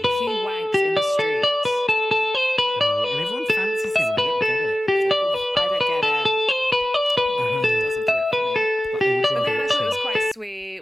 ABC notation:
X:1
M:9/8
L:1/8
Q:3/8=87
K:Gmix
V:1 name="Clean electric guitar"
B A2 G d A d B A | A c B d B2 A2 e | B A2 G d B d B A | A c B d B2 A2 e |
B A2 G d A d B A |]